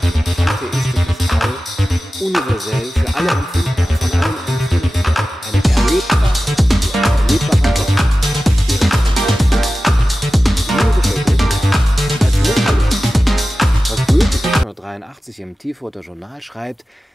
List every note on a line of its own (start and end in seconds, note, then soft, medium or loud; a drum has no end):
0.02 0.09 F2 loud
0.02 tambourine soft
0.14 0.21 D#2 loud
0.14 tambourine soft
0.26 0.32 F2 medium
0.26 tambourine medium
0.38 0.47 F2 medium
0.38 tambourine soft
0.49 0.56 G#2 medium
0.49 clap loud
0.49 tambourine soft
0.61 tambourine soft
0.73 0.83 C3 medium
0.73 tambourine medium
0.85 0.91 C3 medium
0.85 tambourine soft
0.96 1.03 F2 medium
0.96 tambourine soft
1.08 1.12 F2 loud
1.08 tambourine soft
1.20 1.26 F2 medium
1.20 tambourine medium
1.31 1.38 D#2 loud
1.31 clap soft
1.31 tambourine soft
1.42 1.50 G#2 medium
1.42 clap loud
1.42 tambourine soft
1.56 tambourine soft
1.66 tambourine medium
1.78 1.85 G2 loud
1.78 tambourine soft
1.90 1.96 F2 medium
1.90 tambourine soft
2.02 tambourine soft
2.13 tambourine medium
2.25 tambourine soft
2.36 clap loud
2.36 tambourine soft
2.48 2.52 G#2 medium
2.48 tambourine soft
2.60 tambourine medium
2.72 2.78 C3 medium
2.72 tambourine soft
2.84 tambourine soft
2.95 3.02 D#2 medium
2.95 tambourine soft
3.07 3.11 D#2 medium
3.07 tambourine medium
3.18 3.32 F3 medium
3.18 clap soft
3.18 tambourine soft
3.30 3.40 F2 medium
3.30 clap loud
3.30 tambourine soft
3.42 tambourine soft
3.54 3.61 F2 medium
3.54 tambourine medium
3.65 3.72 C3 medium
3.65 tambourine soft
3.77 3.84 F2 medium
3.77 tambourine soft
3.89 3.96 D#2 loud
3.89 tambourine soft
4.01 4.07 F2 medium
4.01 tambourine medium
4.13 4.22 F2 loud
4.13 tambourine soft
4.24 4.31 G#2 medium
4.24 clap loud
4.24 tambourine soft
4.36 tambourine soft
4.47 4.58 C3 medium
4.47 tambourine medium
4.60 4.66 C3 medium
4.60 tambourine soft
4.70 4.78 F2 medium
4.70 tambourine soft
4.83 4.87 F2 medium
4.83 tambourine soft
4.94 5.01 F2 medium
4.94 tambourine medium
5.06 5.13 D#2 loud
5.06 clap soft
5.06 tambourine soft
5.17 5.25 G#2 medium
5.17 clap loud
5.17 tambourine soft
5.29 tambourine soft
5.42 tambourine medium
5.53 5.60 G2 loud
5.53 tambourine soft
5.65 5.71 G2 medium
5.65 kick loud
5.65 closed hi-hat medium
5.65 crash loud
5.65 tambourine medium
5.65 shaker medium
5.77 5.87 A#3 medium
5.77 5.87 D4 medium
5.77 5.87 F4 medium
5.77 5.87 G4 medium
5.77 snare medium
5.77 closed hi-hat soft
5.77 tambourine soft
5.88 finger snap medium
5.88 open hi-hat loud
5.88 tambourine medium
5.88 shaker medium
6.00 closed hi-hat soft
6.00 tambourine soft
6.11 kick loud
6.11 snare loud
6.11 clap loud
6.11 closed hi-hat medium
6.11 tambourine soft
6.11 shaker medium
6.24 6.27 A#2 loud
6.24 snare soft
6.24 tambourine soft
6.35 open hi-hat loud
6.35 tambourine loud
6.35 shaker medium
6.46 6.53 D3 medium
6.46 closed hi-hat medium
6.46 tambourine soft
6.58 kick loud
6.58 closed hi-hat medium
6.58 tambourine soft
6.58 shaker loud
6.70 6.77 F2 loud
6.70 snare soft
6.70 snare medium
6.70 closed hi-hat medium
6.70 tambourine soft
6.82 6.86 F2 medium
6.82 open hi-hat loud
6.82 tambourine medium
6.82 shaker medium
6.94 7.07 G3 medium
6.94 7.11 A#3 medium
6.94 7.11 D4 medium
6.94 7.11 F4 medium
6.94 7.11 A#4 medium
6.94 closed hi-hat soft
6.94 tambourine soft
7.05 7.15 G2 medium
7.05 kick loud
7.05 snare loud
7.05 clap loud
7.05 closed hi-hat medium
7.05 tambourine soft
7.05 shaker medium
7.17 closed hi-hat soft
7.17 tambourine soft
7.29 7.35 G2 medium
7.29 snare soft
7.29 open hi-hat loud
7.29 tambourine medium
7.29 shaker medium
7.41 7.47 D3 medium
7.41 closed hi-hat soft
7.41 tambourine soft
7.52 7.59 G2 loud
7.52 kick loud
7.52 closed hi-hat medium
7.52 tambourine medium
7.52 shaker medium
7.64 7.71 F2 loud
7.64 7.75 A#3 medium
7.64 7.75 D4 medium
7.64 7.75 F4 medium
7.64 7.75 G4 medium
7.64 finger snap medium
7.64 snare medium
7.64 closed hi-hat soft
7.64 tambourine soft
7.76 7.82 G2 medium
7.76 finger snap medium
7.76 open hi-hat loud
7.76 tambourine medium
7.76 shaker medium
7.88 7.97 G2 loud
7.88 closed hi-hat soft
7.88 tambourine soft
7.99 8.06 A#2 medium
7.99 kick loud
7.99 snare loud
7.99 clap loud
7.99 closed hi-hat medium
7.99 shaker medium
8.11 closed hi-hat soft
8.11 tambourine soft
8.23 8.33 D3 medium
8.23 snare soft
8.23 open hi-hat loud
8.23 tambourine loud
8.23 shaker medium
8.34 8.41 D3 medium
8.34 snare soft
8.34 closed hi-hat medium
8.34 tambourine soft
8.46 8.53 G2 loud
8.46 kick loud
8.46 closed hi-hat medium
8.46 open hi-hat medium
8.58 8.62 G2 loud
8.58 closed hi-hat medium
8.58 tambourine soft
8.69 8.76 G2 medium
8.69 open hi-hat loud
8.69 tambourine loud
8.69 shaker medium
8.81 8.88 F2 loud
8.81 snare medium
8.81 open hi-hat medium
8.81 tambourine soft
8.92 9.00 A#2 medium
8.92 kick loud
8.92 snare loud
8.92 clap loud
8.92 closed hi-hat medium
8.92 tambourine medium
8.92 shaker medium
9.05 snare medium
9.05 closed hi-hat soft
9.05 tambourine soft
9.05 shaker medium
9.16 9.27 A#3 loud
9.16 9.27 D4 medium
9.16 9.27 F4 medium
9.16 9.27 G4 loud
9.16 snare soft
9.16 snare loud
9.16 open hi-hat loud
9.16 tambourine medium
9.16 shaker medium
9.28 9.35 G#2 loud
9.28 snare loud
9.28 snare soft
9.28 closed hi-hat soft
9.28 tambourine soft
9.28 shaker medium
9.39 9.46 G2 medium
9.39 kick loud
9.39 closed hi-hat medium
9.39 tambourine medium
9.39 shaker medium
9.51 9.62 A#3 medium
9.51 9.62 D4 medium
9.51 9.62 F4 medium
9.51 9.62 G4 loud
9.51 snare medium
9.51 closed hi-hat soft
9.51 tambourine soft
9.63 finger snap medium
9.63 open hi-hat loud
9.63 tambourine loud
9.63 shaker medium
9.75 closed hi-hat soft
9.75 tambourine soft
9.86 kick loud
9.86 snare loud
9.86 clap loud
9.86 closed hi-hat medium
9.86 tambourine medium
9.86 shaker medium
9.98 10.02 A#2 loud
9.98 snare soft
9.98 tambourine soft
10.10 open hi-hat loud
10.10 tambourine medium
10.10 shaker medium
10.22 10.28 D3 medium
10.22 closed hi-hat medium
10.22 tambourine soft
10.34 kick loud
10.34 closed hi-hat medium
10.34 tambourine medium
10.34 shaker medium
10.46 10.52 F2 loud
10.46 snare medium
10.46 snare soft
10.46 closed hi-hat medium
10.46 tambourine soft
10.57 10.61 F2 medium
10.57 open hi-hat loud
10.57 tambourine medium
10.57 shaker medium
10.69 10.82 G3 medium
10.69 10.86 A#3 medium
10.69 10.86 D4 medium
10.69 10.86 F4 medium
10.69 10.86 A#4 medium
10.69 closed hi-hat soft
10.69 tambourine soft
10.80 10.90 G2 medium
10.80 kick loud
10.80 snare loud
10.80 clap loud
10.80 closed hi-hat medium
10.80 tambourine medium
10.80 shaker medium
10.92 closed hi-hat soft
10.92 tambourine soft
11.03 11.10 G2 medium
11.03 snare soft
11.03 open hi-hat loud
11.03 tambourine loud
11.03 shaker medium
11.16 11.22 D3 medium
11.16 closed hi-hat soft
11.16 tambourine soft
11.27 11.34 G2 loud
11.27 kick loud
11.27 closed hi-hat medium
11.27 tambourine medium
11.27 shaker medium
11.39 11.46 F2 loud
11.39 11.50 A#3 medium
11.39 11.50 D4 medium
11.39 11.50 F4 medium
11.39 11.50 G4 medium
11.39 finger snap medium
11.39 snare medium
11.39 closed hi-hat soft
11.39 tambourine soft
11.51 11.57 G2 medium
11.51 finger snap medium
11.51 open hi-hat loud
11.51 tambourine loud
11.51 shaker medium
11.62 11.72 G2 loud
11.62 closed hi-hat soft
11.62 tambourine soft
11.73 kick loud
11.73 snare loud
11.73 clap loud
11.73 closed hi-hat medium
11.73 tambourine medium
11.73 shaker medium
11.86 closed hi-hat soft
11.86 tambourine soft
11.98 12.07 D3 medium
11.98 snare soft
11.98 open hi-hat loud
11.98 tambourine medium
11.98 shaker medium
12.10 12.16 D3 medium
12.10 snare soft
12.10 closed hi-hat medium
12.10 tambourine soft
12.21 12.28 G2 loud
12.21 kick loud
12.21 closed hi-hat medium
12.21 open hi-hat medium
12.21 tambourine soft
12.33 12.46 G2 loud
12.33 closed hi-hat soft
12.33 tambourine soft
12.44 12.51 A#2 medium
12.44 12.55 A#3 medium
12.44 12.55 D4 medium
12.44 12.55 F4 medium
12.44 12.55 G4 medium
12.44 open hi-hat loud
12.44 tambourine medium
12.44 shaker medium
12.56 12.66 A#2 medium
12.56 12.67 A#3 loud
12.56 12.67 D4 medium
12.56 12.67 F4 medium
12.56 12.67 G4 loud
12.56 snare medium
12.56 open hi-hat medium
12.56 tambourine soft
12.67 12.75 G2 medium
12.67 kick loud
12.67 snare loud
12.67 clap loud
12.67 closed hi-hat medium
12.67 shaker medium
12.80 12.89 G#2 medium
12.80 closed hi-hat soft
12.80 tambourine soft
12.91 snare soft
12.91 open hi-hat loud
12.91 tambourine loud
12.91 shaker medium
13.03 13.10 A#2 medium
13.03 snare soft
13.03 closed hi-hat soft
13.03 tambourine soft
13.15 13.21 F2 medium
13.15 kick loud
13.15 closed hi-hat medium
13.15 tambourine medium
13.15 shaker medium
13.26 13.37 G#3 medium
13.26 13.37 C4 medium
13.26 13.37 D#4 medium
13.26 13.37 F4 loud
13.26 snare medium
13.26 closed hi-hat soft
13.26 tambourine soft
13.38 finger snap medium
13.38 open hi-hat loud
13.38 tambourine loud
13.38 shaker medium
13.50 closed hi-hat soft
13.50 tambourine soft
13.61 kick loud
13.61 snare loud
13.61 clap loud
13.61 closed hi-hat medium
13.61 tambourine medium
13.61 shaker medium
13.74 13.77 G#2 loud
13.74 snare soft
13.74 tambourine soft
13.85 open hi-hat loud
13.85 tambourine medium
13.85 shaker medium
13.97 14.03 C3 medium
13.97 closed hi-hat medium
13.97 tambourine soft
14.09 kick loud
14.09 closed hi-hat medium
14.09 tambourine medium
14.09 shaker medium
14.21 14.27 D#2 loud
14.21 snare medium
14.21 snare soft
14.21 closed hi-hat soft
14.21 tambourine soft
14.32 14.36 D#2 medium
14.32 open hi-hat loud
14.32 tambourine medium
14.32 shaker medium
14.44 14.57 F3 medium
14.44 14.61 G#3 medium
14.44 14.61 C4 medium
14.44 14.61 D#4 medium
14.44 14.61 G4 medium
14.44 closed hi-hat soft
14.44 tambourine soft
14.55 14.63 F2 medium
14.55 kick loud
14.55 snare loud
14.55 clap loud
14.55 closed hi-hat medium
14.55 tambourine medium
14.55 shaker medium